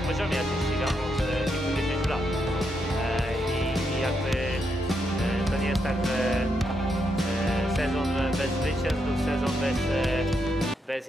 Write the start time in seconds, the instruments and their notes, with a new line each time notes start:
Already playing: clean electric guitar F3, ambient pad G#4 D#5 G5 C#6
0.03 picked electric bass F1, clean electric guitar D#4, overdriven electric guitar D#4 G#4, tambourine
0.08 overdriven electric guitar C#4
0.32 picked electric bass F1, overdriven electric guitar F3 C#4 D#4, clean electric guitar G#4, electric slide guitar G#4, snare, tambourine
0.37 overdriven electric guitar G#4
0.60 picked electric bass F1, clean electric guitar D#4, overdriven electric guitar D#4 G#4, floor tom, tambourine
0.65 overdriven electric guitar C#4
0.89 picked electric bass F1, overdriven electric guitar F3 C#4 D#4 G#4, electric slide guitar G#4, kick, floor tom, tambourine
1.17 picked electric bass F1, clean electric guitar D#4, overdriven electric guitar D#4 G#4, electric slide guitar C5, kick, tambourine
1.22 overdriven electric guitar C#4
1.33 floor tom
1.46 picked electric bass G1, overdriven electric guitar F3 C#4 D#4, clean electric guitar C#4, electric slide guitar A#4, snare, tambourine
1.51 overdriven electric guitar G#4
1.74 picked electric bass G1, clean electric guitar D#4, overdriven electric guitar D#4 G#4, electric slide guitar A4, floor tom, tambourine
1.79 overdriven electric guitar C#4
2.04 picked electric bass F1, overdriven electric guitar F3 C4 E4 A4, clean electric guitar F3, ambient pad A4 E5 C6, kick, floor tom
2.32 picked electric bass F1, clean electric guitar E4, overdriven electric guitar E4 A4, tambourine
2.37 overdriven electric guitar C4
2.47 floor tom
2.60 picked electric bass F1, overdriven electric guitar F3 C4 E4, clean electric guitar A4, snare, tambourine
2.66 overdriven electric guitar A4
2.89 picked electric bass F1, clean electric guitar E4, overdriven electric guitar E4 A4, floor tom, tambourine
2.94 overdriven electric guitar C4
3.18 picked electric bass F1, overdriven electric guitar F3 C4 E4 A4, clean electric guitar A4, kick, floor tom, tambourine
3.46 picked electric bass F1, clean electric guitar E4, overdriven electric guitar E4 A4, tambourine
3.51 overdriven electric guitar C4
3.61 floor tom
3.74 picked electric bass G1, overdriven electric guitar F3 C4 E4, clean electric guitar C4, snare, tambourine
3.79 overdriven electric guitar A4
4.03 picked electric bass G1, clean electric guitar D4, overdriven electric guitar E4 A4, tambourine
4.08 overdriven electric guitar C4
4.18 clean electric guitar E4
4.32 picked electric bass F2, clean electric guitar F3, ambient pad G4 C5 F5 C6, kick, floor tom, crash
4.61 picked electric bass F2, clean electric guitar F4, tambourine
4.89 picked electric bass F2, electric slide guitar G3, clean electric guitar G4, snare, tambourine
5.18 picked electric bass F2, electric slide guitar G3, clean electric guitar F4, floor tom, tambourine
5.47 picked electric bass F2, clean electric guitar G4, kick, floor tom, tambourine
5.75 picked electric bass F2, clean electric guitar F4, kick, tambourine
5.89 floor tom
6.04 picked electric bass G2, electric slide guitar A3, clean electric guitar C4, snare, tambourine
6.32 picked electric bass E2, clean electric guitar F4, floor tom, tambourine
6.61 picked electric bass F2, clean electric guitar F3, electric slide guitar G3, ambient pad B5, kick, floor tom
6.90 picked electric bass F2, clean electric guitar F4, tambourine
7.18 picked electric bass F2, electric slide guitar G3, clean electric guitar G4, snare, tambourine
7.47 picked electric bass F2, electric slide guitar G3, clean electric guitar F4, floor tom, tambourine
7.75 picked electric bass F2, electric slide guitar C4, clean electric guitar G4, kick, floor tom, tambourine
8.04 picked electric bass F2, clean electric guitar F4, tambourine
8.18 floor tom
8.32 picked electric bass G2, clean electric guitar C4, snare, tambourine
8.61 picked electric bass F1, clean electric guitar F4, floor tom, tambourine
8.90 picked electric bass G1, clean electric guitar G2, electric slide guitar B3, ambient pad B4 D5, kick, floor tom
9.18 picked electric bass G1, clean electric guitar D4, tambourine
9.46 picked electric bass G1, clean electric guitar F4, snare, tambourine
9.61 clean electric guitar G4
9.75 picked electric bass G1, clean electric guitar D4, electric slide guitar E4, floor tom, tambourine
10.04 picked electric bass G1, clean electric guitar F4, kick, floor tom, tambourine
10.18 clean electric guitar G4
10.33 picked electric bass G1, clean electric guitar D4, kick, tambourine
10.47 floor tom
10.61 picked electric bass A1, clean electric guitar B3, electric slide guitar D4, snare, tambourine